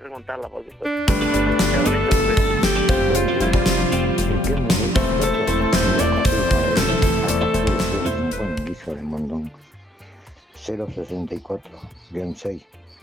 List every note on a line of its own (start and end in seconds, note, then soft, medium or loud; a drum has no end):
0.84 1.07 D4 medium
1.07 1.27 G1 medium
1.07 1.81 G2 medium
1.07 2.87 D3 medium
1.07 2.87 G3 medium
1.07 1.26 A3 medium
1.07 2.87 A3 medium
1.07 2.87 B3 medium
1.07 1.26 D4 medium
1.07 1.88 D4 medium
1.07 1.26 G4 medium
1.07 4.92 G4 medium
1.07 1.26 B4 medium
1.07 muted clean electric guitar stroke soft
1.07 kick loud
1.07 closed hi-hat medium
1.21 1.33 B3 medium
1.21 1.33 D4 medium
1.21 1.34 A4 medium
1.21 1.34 B4 medium
1.33 1.52 G1 medium
1.33 1.42 A3 medium
1.33 1.50 B3 medium
1.33 1.42 D4 medium
1.33 1.46 D4 medium
1.33 1.43 G4 medium
1.33 1.46 A4 medium
1.33 1.43 B4 medium
1.33 1.46 B4 medium
1.33 closed hi-hat medium
1.46 2.19 A3 medium
1.46 2.20 D4 medium
1.46 2.20 G4 medium
1.46 2.20 B4 medium
1.46 muted clean electric guitar stroke soft
1.59 1.78 G1 medium
1.59 snare loud
1.59 closed hi-hat medium
1.73 muted clean electric guitar stroke soft
1.86 2.04 G1 loud
1.86 2.06 B3 medium
1.86 1.98 D4 medium
1.86 1.98 A4 medium
1.86 2.65 A4 loud
1.86 1.97 B4 medium
1.86 closed hi-hat medium
1.99 muted clean electric guitar stroke soft
2.11 2.30 G1 loud
2.11 muted clean electric guitar stroke soft
2.11 kick medium
2.11 closed hi-hat medium
2.24 muted clean electric guitar stroke soft
2.37 2.56 G1 loud
2.37 kick medium
2.37 closed hi-hat medium
2.50 muted clean electric guitar stroke soft
2.63 2.81 G1 loud
2.63 3.17 G4 medium
2.63 muted clean electric guitar stroke soft
2.63 snare loud
2.63 closed hi-hat medium
2.76 2.88 B3 medium
2.76 2.89 D4 medium
2.76 2.89 A4 medium
2.76 2.90 B4 medium
2.88 3.26 F1 medium
2.88 4.94 C3 medium
2.88 4.94 F3 medium
2.88 3.30 G3 medium
2.88 4.94 G3 medium
2.88 3.30 C4 medium
2.88 3.05 C4 medium
2.88 4.94 F4 medium
2.88 3.30 F4 medium
2.88 3.02 F4 medium
2.88 3.02 G4 medium
2.88 3.30 C5 medium
2.88 3.01 C5 medium
2.88 kick medium
2.88 closed hi-hat medium
3.02 muted clean electric guitar stroke soft
3.15 3.40 F4 medium
3.15 muted clean electric guitar stroke soft
3.15 closed hi-hat loud
3.28 3.40 C4 medium
3.28 3.40 F4 medium
3.28 3.41 G4 medium
3.28 3.41 C5 medium
3.40 3.59 F1 medium
3.40 3.49 G3 medium
3.40 3.50 C4 medium
3.40 3.57 C4 medium
3.40 3.50 F4 medium
3.40 4.40 F4 medium
3.40 3.54 F4 medium
3.40 3.53 G4 medium
3.40 3.50 C5 medium
3.40 3.53 C5 medium
3.40 closed hi-hat medium
3.53 4.26 G3 medium
3.53 4.26 C4 medium
3.53 4.27 F4 medium
3.53 4.27 D5 medium
3.53 muted clean electric guitar stroke soft
3.53 kick medium
3.66 3.85 F1 medium
3.66 snare loud
3.66 closed hi-hat medium
3.80 muted clean electric guitar stroke soft
3.92 4.11 F1 loud
3.92 4.13 C4 medium
3.92 4.05 F4 medium
3.92 4.05 G4 medium
3.92 4.04 C5 medium
3.92 closed hi-hat medium
4.05 muted clean electric guitar stroke medium
4.18 4.37 F1 loud
4.18 muted clean electric guitar stroke soft
4.18 closed hi-hat medium
4.31 muted clean electric guitar stroke soft
4.44 4.63 F1 medium
4.44 closed hi-hat medium
4.57 muted clean electric guitar stroke soft
4.70 4.88 F1 medium
4.70 muted clean electric guitar stroke soft
4.70 snare loud
4.70 closed hi-hat medium
4.83 muted clean electric guitar stroke medium
4.95 5.33 E1 medium
4.95 9.31 C3 medium
4.95 9.31 E3 medium
4.95 5.69 E3 medium
4.95 5.37 A3 medium
4.95 9.31 A3 medium
4.95 5.16 C4 medium
4.95 5.37 C4 medium
4.95 9.31 E4 medium
4.95 5.37 E4 medium
4.95 5.08 E4 medium
4.95 9.31 A4 medium
4.95 5.08 A4 medium
4.95 5.37 C5 medium
4.95 5.07 C5 medium
4.95 kick loud
4.95 closed hi-hat medium
5.09 muted clean electric guitar stroke soft
5.21 5.75 A4 medium
5.21 muted clean electric guitar stroke soft
5.21 closed hi-hat medium
5.34 5.45 C4 medium
5.34 5.46 E4 medium
5.34 5.46 A4 medium
5.34 5.47 C5 medium
5.46 5.66 E1 medium
5.46 5.56 A3 medium
5.46 5.63 C4 medium
5.46 5.56 C4 medium
5.46 5.60 E4 medium
5.46 5.57 E4 medium
5.46 5.59 A4 medium
5.46 5.59 C5 medium
5.46 5.57 C5 medium
5.46 closed hi-hat medium
5.60 6.33 A3 medium
5.60 6.33 C4 medium
5.60 6.34 E4 medium
5.60 6.34 C5 medium
5.60 muted clean electric guitar stroke soft
5.73 5.92 E1 medium
5.73 6.01 C5 medium
5.73 snare loud
5.73 clap medium
5.73 closed hi-hat medium
5.86 muted clean electric guitar stroke medium
5.98 6.18 E1 loud
5.98 6.19 C4 medium
5.98 6.11 E4 medium
5.98 6.11 A4 medium
5.98 6.11 C5 medium
5.98 6.27 D5 loud
5.98 clap medium
5.98 closed hi-hat medium
6.12 muted clean electric guitar stroke soft
6.24 6.44 E1 loud
6.24 6.79 C5 loud
6.24 muted clean electric guitar stroke soft
6.24 kick medium
6.24 closed hi-hat medium
6.38 muted clean electric guitar stroke soft
6.51 6.69 E1 medium
6.51 kick medium
6.51 closed hi-hat medium
6.64 muted clean electric guitar stroke medium
6.76 6.95 E1 loud
6.76 7.28 A4 medium
6.76 muted clean electric guitar stroke soft
6.76 snare loud
6.76 clap medium
6.76 closed hi-hat medium
6.89 7.01 C4 medium
6.89 7.01 E4 medium
6.89 7.01 A4 medium
6.89 7.02 C5 medium
7.02 7.21 F1 medium
7.02 7.76 E3 medium
7.02 7.19 C4 medium
7.02 7.14 E4 medium
7.02 7.14 A4 medium
7.02 7.14 C5 medium
7.02 kick medium
7.02 closed hi-hat medium
7.15 muted clean electric guitar stroke soft
7.27 7.47 E1 loud
7.27 7.46 A3 medium
7.27 7.46 C4 medium
7.27 7.47 E4 medium
7.27 8.08 A4 medium
7.27 7.47 D5 medium
7.27 muted clean electric guitar stroke soft
7.27 closed hi-hat medium
7.41 7.52 C4 medium
7.41 7.52 E4 medium
7.41 7.53 A4 medium
7.41 7.53 C5 medium
7.53 7.73 E1 loud
7.53 7.63 A3 medium
7.53 7.70 C4 medium
7.53 7.63 C4 medium
7.53 7.66 E4 medium
7.53 7.63 E4 medium
7.53 7.66 A4 medium
7.53 7.66 C5 medium
7.53 7.64 C5 medium
7.53 closed hi-hat medium
7.67 8.40 A3 medium
7.67 8.40 C4 medium
7.67 8.41 E4 medium
7.67 8.41 C5 medium
7.67 muted clean electric guitar stroke soft
7.67 kick medium
7.80 7.99 E1 medium
7.80 snare loud
7.80 clap medium
7.80 closed hi-hat medium
7.93 muted clean electric guitar stroke soft
8.05 8.24 E1 loud
8.05 8.26 C4 medium
8.05 8.18 E4 medium
8.05 8.17 A4 medium
8.05 8.31 C5 medium
8.05 8.17 C5 medium
8.05 closed hi-hat medium
8.18 muted clean electric guitar stroke medium
8.31 8.50 E1 loud
8.31 9.06 C5 medium
8.31 muted clean electric guitar stroke soft
8.31 closed hi-hat medium
8.44 muted clean electric guitar stroke soft
8.57 8.76 E1 medium
8.57 kick medium
8.57 closed hi-hat medium
8.70 muted clean electric guitar stroke soft
8.82 9.02 E1 loud
8.82 9.04 C4 medium
8.82 8.95 E4 medium
8.82 8.95 A4 medium
8.82 8.95 C5 medium
8.82 snare medium
8.82 clap medium
8.96 muted clean electric guitar stroke soft
8.96 snare medium
9.09 9.28 F1 loud
9.09 muted clean electric guitar stroke soft
9.09 snare medium
9.21 9.39 C4 soft
9.21 9.39 E4 medium
9.21 9.38 A4 medium
9.21 9.38 C5 medium
9.21 snare medium